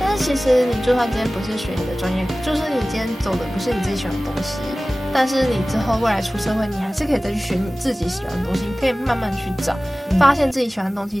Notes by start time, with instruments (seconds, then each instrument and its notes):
Already playing: picked electric bass G#1, overdriven electric guitar G#2 D#3 G#3 C4 D#4 G#4, grand piano G#3 D#4 A#4 C5, harmonium G#3 C5 D#5 A#5, steel-string acoustic guitar A#4
0.07 closed hi-hat
0.20 overdriven electric guitar G#3 C4 D#4 G#4, tenor saxophone D#4, snare, closed hi-hat
0.24 steel-string acoustic guitar A#4
0.46 overdriven electric guitar D#3 G#3 C4 D#4 G#4, steel-string acoustic guitar A#4, closed hi-hat
0.50 overdriven electric guitar G#2
0.58 tenor saxophone F4, snare
0.71 picked electric bass G#1, overdriven electric guitar G#3 C4 D#4, tenor saxophone G4, steel-string acoustic guitar A#4, kick, closed hi-hat
0.76 overdriven electric guitar G#4
0.87 snare
0.99 overdriven electric guitar G#3 C4 D#4 G#4, steel-string acoustic guitar A#4, closed hi-hat
1.11 tenor saxophone G#4, kick, closed hi-hat
1.24 picked electric bass A1, overdriven electric guitar G#2 D#3 G#3 C4, grand piano D#4 G#4 A#4 C5, tenor saxophone A#4, steel-string acoustic guitar A#4, snare, closed hi-hat
1.28 overdriven electric guitar D#4 G#4
1.51 overdriven electric guitar G#3 C4 D#4 G#4, steel-string acoustic guitar A#4, closed hi-hat
1.65 kick
1.75 picked electric bass A#1, overdriven electric guitar A#2 D3 F3 A#3 D4 A#4, grand piano D4 F4 A#4, harmonium F4 A#4 D5, kick, closed hi-hat
1.79 grand piano D5
2.02 overdriven electric guitar F3 A#3 D4 A#4, closed hi-hat
2.29 overdriven electric guitar F3 A#3 D4 A#4, tenor saxophone F4, snare, closed hi-hat
2.42 closed hi-hat
2.54 overdriven electric guitar A#2 D3 F3 A#3 D4 A#4, closed hi-hat
2.68 tenor saxophone G4
2.80 picked electric bass A#1, steel-string acoustic guitar A#2 D3, overdriven electric guitar F3 A#3 D4 A#4, kick, closed hi-hat
3.06 overdriven electric guitar F3 A#3 D4 A#4, closed hi-hat
3.20 kick, snare
3.31 picked electric bass G#1, overdriven electric guitar A#2 D3 F3 A#3 D4 A#4, tenor saxophone F4, snare, closed hi-hat
3.58 overdriven electric guitar F3 A#3 D4 A#4, grand piano D4 F4 A#4 C5, closed hi-hat
3.71 tenor saxophone G4, kick
3.83 picked electric bass G1, overdriven electric guitar G2 D3 G3 C4 D4 G4, grand piano D4 G4 C5, harmonium G4 C5 D5 C6, kick, closed hi-hat
3.87 grand piano D5
4.10 overdriven electric guitar G3 C4 D4 G4, closed hi-hat
4.24 closed hi-hat
4.36 overdriven electric guitar G3 C4 D4 G4, tenor saxophone D4, snare, closed hi-hat
4.62 overdriven electric guitar G2 D3 G3 C4 D4 G4, closed hi-hat
4.76 tenor saxophone D#4, snare
4.88 picked electric bass G1, steel-string acoustic guitar G2 D3, overdriven electric guitar G3 C4 D4 G4, tenor saxophone D4, kick, closed hi-hat
5.14 overdriven electric guitar G3 C4 D4 G4, tenor saxophone C4, closed hi-hat
5.29 closed hi-hat
5.39 picked electric bass C2, overdriven electric guitar G2 D3 G3 C4 D4 G4, tenor saxophone D4, snare
5.55 high tom
5.65 picked electric bass A#1, overdriven electric guitar G3 C4 D4 G4, mid tom
5.81 floor tom
5.92 picked electric bass A#1, tenor saxophone F4, kick, crash
6.20 closed hi-hat
6.34 tenor saxophone G#4, snare
6.46 snare, closed hi-hat
6.72 tenor saxophone G4, closed hi-hat
6.92 tenor saxophone D#4
6.98 picked electric bass A#1, tenor saxophone F4, kick, closed hi-hat
7.24 picked electric bass A#1, closed hi-hat
7.50 tenor saxophone F4, snare, closed hi-hat
7.76 closed hi-hat
8.02 picked electric bass A#1, tenor saxophone G#4, kick, closed hi-hat
8.29 snare, closed hi-hat
8.44 tenor saxophone A#4
8.54 snare, closed hi-hat
8.81 tenor saxophone G#4, closed hi-hat
9.06 picked electric bass A#1, tenor saxophone G4, kick, closed hi-hat
9.32 picked electric bass A#1, closed hi-hat
9.58 tenor saxophone D4, snare, closed hi-hat
9.84 closed hi-hat
10.11 picked electric bass F1, tenor saxophone F4, kick, closed hi-hat
10.37 closed hi-hat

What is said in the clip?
但是其实你就算今天不是学你的专业，就是你今天走的不是你自己喜欢的东西，但是你之后未来出社会，你还是可以再去学你自己喜欢的东西，可以慢慢去找，发现自己喜欢的东西。